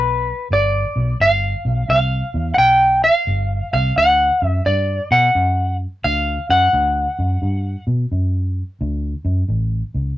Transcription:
Already playing: fingered electric bass B1, electric slide guitar B4
0.50 fingered electric bass G1, electric slide guitar D5
0.96 fingered electric bass B1
1.20 fingered electric bass G1, electric slide guitar F5
1.65 fingered electric bass B1
1.89 fingered electric bass C2, electric slide guitar F5
2.34 fingered electric bass E2
2.54 fingered electric bass B1, electric slide guitar F#5 G5
3.04 electric slide guitar F5
3.27 fingered electric bass G1
3.73 fingered electric bass C2, electric slide guitar F5
3.97 fingered electric bass D2, electric slide guitar F#5
4.42 fingered electric bass F#2, electric slide guitar E5
4.66 fingered electric bass G2, electric slide guitar D5
5.11 fingered electric bass B2, electric slide guitar F#5
5.35 fingered electric bass F#2
6.04 fingered electric bass D2, electric slide guitar F5
6.49 fingered electric bass F#2, electric slide guitar F#5
6.73 fingered electric bass D2
7.19 fingered electric bass F#2
7.42 fingered electric bass G2
7.87 fingered electric bass B2
8.12 fingered electric bass F#2
8.81 fingered electric bass D2
9.25 fingered electric bass F#2
9.48 fingered electric bass A1
9.94 fingered electric bass C#2

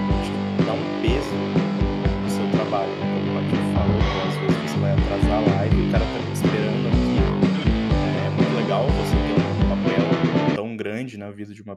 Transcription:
Already playing: distorted electric guitar D3 G3
0.07 distorted electric guitar G2, transistor combo organ G4 B4 D5, kick, open hi-hat
0.12 distorted electric guitar D3 G3
0.33 distorted electric guitar D3 G3, transistor combo organ G4 B4 D5
0.58 distorted electric guitar G2 D3 G3, transistor combo organ G4 B4 D5, snare, open hi-hat
0.81 distorted electric guitar G2 D3 G3, transistor combo organ G4 B4 D5
1.06 distorted electric guitar G2 D3 G3, transistor combo organ G4 B4 D5, kick, open hi-hat
1.30 distorted electric guitar G3, transistor combo organ G4 B4 D5
1.34 distorted electric guitar D3
1.54 distorted electric guitar G2 D3 G3, transistor combo organ G4 B4 E5, snare, open hi-hat
1.78 distorted electric guitar D3 G3, transistor combo organ G4 B4 D5, kick
2.02 distorted electric guitar G2 D3 G3, transistor combo organ G4 B4 E5, kick, open hi-hat
2.27 distorted electric guitar D3 G3, transistor combo organ G4 B4 F5
2.51 distorted electric guitar G2 D3 G3, transistor combo organ G4 B4 D5, snare, open hi-hat
2.75 distorted electric guitar G2 D3 G3, transistor combo organ G4 B4
2.80 transistor combo organ D5
3.01 distorted electric guitar G2 D3 G3, transistor combo organ G4 B4 D5
3.25 distorted electric guitar D3 G3, transistor combo organ G4 B4 D5
3.49 distorted electric guitar G2 D3 G3, transistor combo organ G4 B4 D5, snare
3.75 distorted electric guitar D3 G3, transistor combo organ G4 B4 D5, mid tom
3.89 floor tom
3.99 distorted electric guitar G2 D3 G3, kick, crash
4.24 distorted electric guitar G2 D3
4.48 distorted electric guitar D3 A3 D4, snare, open hi-hat
4.74 distorted electric guitar G2 D3
4.98 distorted electric guitar G2 D3 G3, kick, open hi-hat
5.23 distorted electric guitar D3 A3 D4, kick
5.46 distorted electric guitar G2 D3, snare, open hi-hat
5.72 distorted electric guitar G2 D3 G3, kick
5.93 distorted electric guitar C3 G3 C4, kick, open hi-hat
6.19 distorted electric guitar G2 D3, snare
6.42 distorted electric guitar G2 D3 G3, snare, open hi-hat
6.91 distorted electric guitar B2 F#3 B3, kick, open hi-hat
7.16 distorted electric guitar G2 D3 G3, kick
7.42 snare, open hi-hat
7.65 distorted electric guitar A2 E3 A3, kick
7.90 distorted electric guitar G2 D3 G3, transistor combo organ G4 B4 D5, kick, open hi-hat
8.14 distorted electric guitar G2 D3, transistor combo organ G4 B4 D5, snare
8.38 distorted electric guitar D3 A3 D4, transistor combo organ G4 B4 D5, snare, open hi-hat
8.61 distorted electric guitar G2 D3, transistor combo organ G4 B4 D5
8.88 distorted electric guitar G2 D3 G3, transistor combo organ G4 B4 E5, kick, open hi-hat
9.11 distorted electric guitar D3 A3 D4, transistor combo organ G4 B4 D5, kick
9.36 distorted electric guitar G2 D3, transistor combo organ G4 B4 D5, snare, open hi-hat
9.57 distorted electric guitar G2 D3 G3, transistor combo organ G4 B4 D5
9.62 kick
9.84 distorted electric guitar E3 B3 E4, transistor combo organ E4 B4 E5, snare
9.98 snare
10.08 transistor combo organ E4 B4 E5, snare
10.23 snare
10.32 distorted electric guitar D3 A3 D4, transistor combo organ D4 A4 D5, snare
10.47 snare

